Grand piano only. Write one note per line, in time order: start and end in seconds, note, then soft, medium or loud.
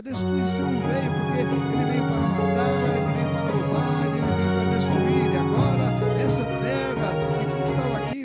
0.14 2.15 F#2 soft
0.38 0.75 F#4 soft
0.62 0.98 C#3 soft
0.84 1.07 D#3 soft
1.06 1.42 C#3 soft
1.28 1.65 C#4 soft
1.52 1.88 C#3 soft
1.74 1.97 D#3 soft
1.95 2.18 C#4 soft
2.17 4.18 F#2 medium
2.38 2.74 G#4 soft
2.61 2.96 C#3 soft
2.84 3.05 D#3 soft
3.05 3.41 C#3 soft
3.27 3.63 C#4 soft
3.49 3.88 C#3 soft
3.72 3.97 D#3 soft
3.99 4.23 C#4 soft
4.22 5.53 F#2 medium
4.44 4.81 F#4 soft
4.66 5.02 C#3 soft
4.90 5.12 D#3 soft
5.11 5.48 C#3 soft
5.35 5.57 C#4 soft
5.57 6.25 B1 soft
5.79 6.17 D#4 soft
6.01 6.24 G#4 soft
6.01 6.24 B4 soft
6.27 7.65 C#2 soft
6.50 6.88 F#4 soft
6.75 7.12 C#3 soft
6.97 7.21 D#3 soft
7.22 7.60 C#3 soft
7.44 7.68 C#4 soft
7.68 8.13 C#2 soft
7.94 8.13 C#4 soft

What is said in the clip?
destruição veio porque ele veio para matar, ele veio para roubar, ele veio para destruir, e agora essa terra e tudo que estava aqui